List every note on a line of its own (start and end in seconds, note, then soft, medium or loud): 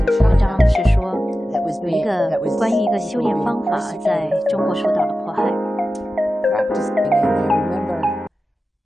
0.00 1.12 G#3 medium
0.00 1.13 C4 medium
0.00 1.14 D#4 medium
0.00 1.14 G4 medium
0.00 1.13 A#4 loud
0.07 0.82 A#4 medium
0.20 0.31 G#1 loud
0.32 0.45 F1 loud
0.59 0.72 A#1 loud
0.59 0.67 D#5 medium
0.75 1.14 F5 medium
0.85 0.98 G#1 loud
1.12 1.98 G#3 medium
1.12 1.98 C4 medium
1.12 1.98 C#4 medium
1.12 1.98 F4 medium
1.12 1.98 A#4 medium
1.12 1.51 G#5 loud
1.54 1.90 F5 medium
1.93 2.19 D#5 medium
2.19 2.32 C#5 medium
2.34 2.69 C#5 medium
2.45 3.10 G#3 medium
2.45 3.10 C4 medium
2.45 3.10 C#4 medium
2.45 3.10 F4 medium
2.45 3.10 A#4 medium
2.72 2.85 D#5 medium
2.87 3.22 F5 medium
3.24 4.10 G#3 medium
3.24 4.10 C#4 medium
3.24 4.10 D#4 medium
3.24 4.10 F4 medium
3.24 4.10 A#4 medium
3.24 3.67 G#5 loud
3.67 4.06 F5 medium
4.05 4.32 D#5 medium
4.31 4.38 C#5 medium
4.46 4.85 C#5 medium
4.57 5.22 G#3 medium
4.57 5.22 C#4 medium
4.57 5.22 D#4 medium
4.57 5.22 F4 medium
4.57 5.23 C#5 medium
4.84 4.99 D#5 medium
4.99 5.35 F5 medium
5.37 6.22 G#3 medium
5.37 5.44 A#3 medium
5.37 6.23 D#4 medium
5.37 6.23 F4 medium
5.37 6.23 A#4 medium
5.37 5.80 G#5 loud
5.44 6.26 C4 medium
5.79 6.18 F5 loud
6.17 6.42 D#5 loud
6.44 6.57 C5 medium
6.58 6.98 C5 medium
6.70 7.21 G#3 medium
6.70 6.77 B3 medium
6.70 7.22 D#4 medium
6.70 7.23 F4 medium
6.70 7.23 G4 medium
6.76 7.22 C4 medium
6.97 7.12 D#5 loud
7.12 7.51 F5 loud
7.23 8.08 F2 medium
7.23 8.09 G3 medium
7.23 8.08 G#3 medium
7.23 8.08 C4 medium
7.23 8.08 D#4 medium
7.23 8.09 A#4 medium
7.50 8.02 G#5 loud
8.03 8.27 G#5 loud